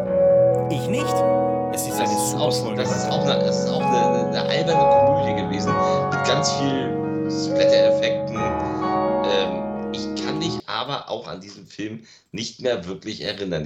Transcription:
0.00 0.76 B3 soft
0.00 1.89 B4 medium
0.00 0.52 C#5 medium
0.00 1.90 E5 medium
0.05 2.90 E1 medium
0.05 2.91 E2 medium
0.30 2.16 B2 soft
0.51 1.92 G#3 medium
0.51 0.99 B4 medium
0.77 1.22 B3 medium
0.98 1.46 D#4 medium
0.98 1.64 A#4 medium
0.98 3.78 C#5 medium
0.98 2.85 F#5 medium
0.98 2.90 A#5 medium
0.98 2.58 C#6 loud
1.23 1.69 B3 medium
1.47 2.91 D#4 medium
1.70 3.56 B3 soft
1.90 2.38 G#3 soft
1.90 2.41 G#4 medium
1.90 5.71 B4 medium
1.90 3.79 E5 medium
1.90 3.78 G#5 medium
1.90 5.71 B5 medium
2.17 2.63 B2 medium
2.40 3.33 G#3 soft
2.40 4.71 B4 medium
2.64 2.90 B2 soft
2.83 4.75 F#1 medium
2.83 4.75 A4 medium
2.83 4.74 A5 loud
2.88 4.76 F#2 medium
2.88 6.78 D#5 medium
2.88 5.66 F#5 medium
3.11 4.76 C#3 medium
3.35 6.13 G#3 medium
3.57 4.03 B3 medium
3.79 4.25 C#4 medium
3.79 4.70 G#4 medium
3.79 4.70 C#5 medium
3.79 4.69 E5 medium
3.79 4.69 G#5 loud
4.04 4.47 B3 medium
4.26 8.16 C#4 medium
4.48 5.43 B3 medium
4.69 5.72 C#2 medium
4.69 8.61 G#4 medium
4.69 5.17 C#5 medium
4.69 5.65 C#5 medium
4.69 5.72 E5 medium
4.69 8.35 G#5 loud
4.95 5.72 G#2 medium
5.18 9.10 F#3 medium
5.18 6.60 G#4 medium
5.44 5.72 B3 soft
5.65 8.42 F#1 medium
5.65 8.43 F#2 medium
5.65 8.82 C#5 medium
5.65 8.82 F#5 medium
5.65 6.12 C#6 loud
5.69 6.12 A#5 medium
5.92 7.69 C#3 soft
6.12 7.46 G#3 medium
6.12 10.02 F5 medium
6.12 8.81 A#5 medium
6.12 8.80 C#6 medium
6.12 9.95 F6 loud
6.38 6.81 A#3 medium
6.59 7.02 D#4 medium
6.59 7.51 A#4 medium
6.82 7.24 A#3 medium
7.03 9.29 D#4 medium
7.25 9.06 A#3 medium
7.47 7.92 G#3 medium
7.47 8.12 C#5 medium
7.70 8.14 C#3 medium
7.93 8.83 G#3 medium
8.15 8.42 C#3 medium
8.34 10.60 D#1 medium
8.34 10.60 D#2 medium
8.34 9.29 F#4 medium
8.34 10.60 D#5 medium
8.34 10.60 G#5 medium
8.34 10.60 D#6 medium
8.40 10.60 B5 medium
8.62 10.43 A#2 medium
8.81 10.18 G#3 medium
8.81 10.60 C#5 medium
8.81 10.60 F#5 medium
8.81 10.60 A#5 medium
8.81 10.60 C#6 loud
9.08 9.52 A#3 medium
9.28 9.74 D#4 medium
9.28 9.74 G#4 medium
9.53 9.96 A#3 medium
9.73 10.60 D#4 medium
9.73 10.20 A#4 medium
9.97 10.60 A#3 medium
10.19 10.60 G#3 medium
10.19 10.60 F#4 medium
10.44 10.60 A#2 medium

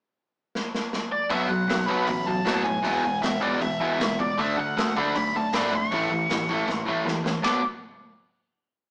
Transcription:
0.55 snare medium
0.75 snare medium
0.93 snare medium
1.12 1.32 D5 medium
1.30 1.46 B1 medium
1.30 1.48 B2 medium
1.30 1.49 F#3 medium
1.30 1.49 B3 loud
1.30 1.48 E5 medium
1.30 kick loud
1.30 open hi-hat medium
1.48 1.65 B1 medium
1.48 1.67 B2 medium
1.48 1.67 F#3 medium
1.48 1.89 F#5 medium
1.67 1.84 B1 medium
1.67 1.87 B2 medium
1.67 1.87 F#3 medium
1.67 snare loud
1.67 open hi-hat medium
1.86 2.04 B1 medium
1.86 2.07 B2 medium
1.86 2.07 F#3 loud
1.86 2.07 B3 loud
1.86 2.05 B5 medium
1.86 kick medium
2.06 2.40 A1 medium
2.06 2.25 B2 medium
2.06 2.25 F#3 medium
2.06 2.26 B5 medium
2.06 kick loud
2.06 open hi-hat medium
2.26 2.43 B2 medium
2.26 2.44 F#3 medium
2.26 2.66 A5 loud
2.45 2.77 A2 medium
2.45 2.63 B2 loud
2.45 2.64 F#3 loud
2.45 2.64 B3 loud
2.45 snare loud
2.45 open hi-hat medium
2.63 2.82 B2 medium
2.63 2.83 F#3 medium
2.63 3.03 G#5 medium
2.63 kick medium
2.82 3.01 E1 medium
2.82 3.03 E2 medium
2.82 3.03 B2 loud
2.82 3.02 E3 medium
2.82 3.02 G#3 medium
2.82 3.02 B3 loud
2.82 kick loud
2.82 open hi-hat medium
3.03 3.19 E1 medium
3.03 3.21 E2 medium
3.03 3.22 B2 medium
3.03 3.21 E3 medium
3.03 3.20 G#3 medium
3.03 3.22 G#5 medium
3.22 3.54 E1 medium
3.22 3.40 E2 medium
3.22 3.40 B2 medium
3.22 3.39 E3 medium
3.22 3.40 G#3 medium
3.22 3.42 E5 medium
3.22 snare loud
3.22 open hi-hat medium
3.41 3.60 E2 medium
3.41 3.60 B2 medium
3.41 3.60 E3 medium
3.41 3.60 G#3 medium
3.41 3.60 B3 medium
3.41 3.60 D5 medium
3.41 kick medium
3.61 3.77 E1 medium
3.61 3.79 E2 medium
3.61 3.79 B2 medium
3.61 3.79 E3 medium
3.61 3.79 G#3 medium
3.61 4.20 E5 medium
3.61 kick loud
3.61 open hi-hat medium
3.80 3.96 E1 medium
3.80 3.97 E2 medium
3.80 3.98 B2 loud
3.80 3.99 E3 loud
3.80 3.99 G#3 medium
3.80 3.99 B3 loud
3.98 4.31 C#2 medium
3.98 4.16 E2 medium
3.98 4.17 B2 medium
3.98 4.18 E3 medium
3.98 4.18 G#3 medium
3.98 snare loud
3.98 open hi-hat medium
4.19 4.36 E2 medium
4.19 4.37 B2 medium
4.19 4.37 E3 medium
4.19 4.37 G#3 medium
4.19 4.40 D5 medium
4.19 kick medium
4.38 4.55 D2 medium
4.38 4.56 D3 medium
4.38 4.56 A3 medium
4.38 4.57 D4 medium
4.38 4.59 E5 medium
4.38 kick loud
4.38 open hi-hat medium
4.57 4.74 D2 medium
4.57 4.75 D3 medium
4.57 4.75 A3 medium
4.57 4.97 F#5 loud
4.77 4.93 D2 medium
4.77 4.95 D3 medium
4.77 4.95 A3 medium
4.77 snare loud
4.77 open hi-hat medium
4.96 5.12 D2 medium
4.96 5.14 D3 medium
4.96 5.14 A3 loud
4.96 5.14 D4 medium
4.96 5.15 B5 loud
4.96 kick medium
5.15 5.46 B1 medium
5.15 5.33 D3 medium
5.15 5.33 A3 medium
5.15 5.35 B5 loud
5.15 kick loud
5.15 open hi-hat medium
5.35 5.52 D3 medium
5.35 5.52 A3 medium
5.35 5.53 A5 loud
5.53 5.84 G#1 medium
5.53 5.71 D3 loud
5.53 5.71 A3 loud
5.53 5.71 D4 loud
5.53 5.75 B5 loud
5.53 snare loud
5.53 open hi-hat medium
5.73 5.90 D3 medium
5.73 5.90 A3 medium
5.73 7.07 C#6 loud
5.73 kick medium
5.91 6.07 A1 medium
5.91 6.09 A2 medium
5.91 6.09 E3 medium
5.91 6.10 A3 medium
5.91 kick loud
5.91 open hi-hat medium
6.10 6.26 A1 medium
6.10 6.27 A2 medium
6.10 6.27 E3 medium
6.29 6.61 A1 medium
6.29 6.47 A2 medium
6.29 6.47 E3 medium
6.29 snare loud
6.29 open hi-hat medium
6.49 6.65 A2 medium
6.49 6.66 E3 medium
6.49 6.67 A3 medium
6.49 kick medium
6.66 6.83 A1 medium
6.66 6.84 A2 medium
6.66 6.84 E3 medium
6.66 kick loud
6.66 snare medium
6.85 7.03 A1 medium
6.85 7.04 A2 medium
6.85 7.04 E3 medium
6.85 7.04 A3 loud
7.05 7.37 A1 medium
7.05 7.23 A2 medium
7.05 7.23 E3 medium
7.05 snare medium
7.24 7.42 A2 medium
7.24 7.42 E3 medium
7.24 snare medium
7.42 7.62 B1 medium
7.42 7.58 B2 medium
7.42 7.59 F#3 loud
7.42 7.59 B3 loud
7.42 7.59 D4 loud
7.42 7.62 D6 medium
7.42 kick loud
7.42 snare medium
7.42 ride bell medium
7.47 7.61 B3 loud

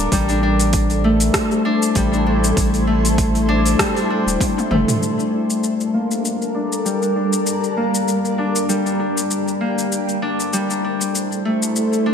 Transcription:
0.00 0.11 G3 medium
0.00 1.10 A#3 medium
0.00 0.29 D4 loud
0.12 1.31 A1 loud
0.12 1.95 G3 medium
0.12 4.98 A3 medium
0.12 4.98 E4 medium
0.12 4.98 A4 medium
0.12 4.98 C5 medium
0.12 kick loud
0.12 open hi-hat medium
0.12 shaker medium
0.29 0.42 D4 medium
0.29 open hi-hat soft
0.29 shaker soft
0.43 1.65 D4 medium
0.59 open hi-hat soft
0.59 shaker medium
0.73 kick loud
0.73 open hi-hat medium
0.73 shaker medium
0.90 open hi-hat soft
0.90 shaker soft
1.04 2.87 A3 medium
1.20 open hi-hat soft
1.20 shaker medium
1.34 kick medium
1.34 cross-stick medium
1.34 open hi-hat medium
1.34 shaker medium
1.51 shaker soft
1.65 2.13 D4 loud
1.82 shaker medium
1.95 2.53 A1 medium
1.95 3.79 G3 medium
1.95 kick loud
1.95 open hi-hat medium
1.95 shaker medium
2.13 2.26 D4 medium
2.13 shaker soft
2.26 3.48 D4 medium
2.44 shaker medium
2.57 3.76 A1 loud
2.57 kick loud
2.57 open hi-hat medium
2.57 shaker medium
2.74 open hi-hat soft
2.74 shaker soft
2.87 4.71 A3 medium
3.05 open hi-hat soft
3.05 shaker medium
3.18 kick loud
3.18 open hi-hat medium
3.18 shaker medium
3.35 open hi-hat soft
3.35 shaker soft
3.49 3.96 D4 loud
3.66 open hi-hat soft
3.66 shaker medium
3.79 5.00 G3 medium
3.79 kick loud
3.79 cross-stick medium
3.79 open hi-hat medium
3.79 shaker medium
3.97 4.10 D4 medium
3.97 open hi-hat soft
3.97 shaker soft
4.10 5.18 D4 medium
4.27 4.38 D#1 medium
4.27 shaker medium
4.41 kick loud
4.41 open hi-hat medium
4.41 high tom medium
4.41 shaker medium
4.58 high tom medium
4.58 shaker soft
4.71 4.85 G1 loud
4.71 6.00 A3 medium
4.71 mid tom medium
4.88 mid tom medium
4.88 open hi-hat soft
4.88 shaker medium
5.01 6.84 G3 medium
5.01 9.87 G3 medium
5.01 9.88 D4 medium
5.01 7.44 A4 medium
5.01 9.88 A#4 medium
5.01 shaker soft
5.18 5.32 D4 medium
5.18 shaker soft
5.33 6.54 D4 medium
5.50 shaker soft
5.64 shaker soft
5.81 shaker soft
5.94 7.77 A#3 medium
6.11 shaker medium
6.25 shaker soft
6.42 shaker soft
6.54 7.02 D4 medium
6.72 shaker medium
6.85 8.68 G3 medium
6.85 shaker soft
7.02 7.15 D4 medium
7.02 shaker soft
7.16 8.38 D4 medium
7.33 shaker medium
7.46 9.89 G4 medium
7.46 shaker medium
7.64 shaker soft
7.77 9.60 A#3 medium
7.95 shaker medium
8.08 shaker soft
8.25 shaker soft
8.38 8.85 D4 medium
8.56 shaker medium
8.69 9.97 G3 medium
8.69 shaker soft
8.86 8.99 D4 medium
8.86 shaker soft
9.00 10.22 D4 medium
9.17 shaker medium
9.31 shaker medium
9.48 shaker soft
9.61 11.51 A#3 medium
9.78 shaker medium
9.92 12.13 A3 medium
9.92 12.13 E4 medium
9.92 12.13 A4 medium
9.92 12.13 C5 medium
9.92 shaker medium
10.09 shaker soft
10.22 10.70 D4 medium
10.40 shaker medium
10.53 12.13 G3 medium
10.53 shaker medium
10.70 10.84 D4 medium
10.70 shaker soft
10.84 12.06 D4 medium
11.01 shaker medium
11.15 shaker medium
11.32 shaker soft
11.45 12.13 A3 medium
11.62 shaker medium
11.76 shaker medium
11.93 shaker soft
12.06 12.13 D4 medium

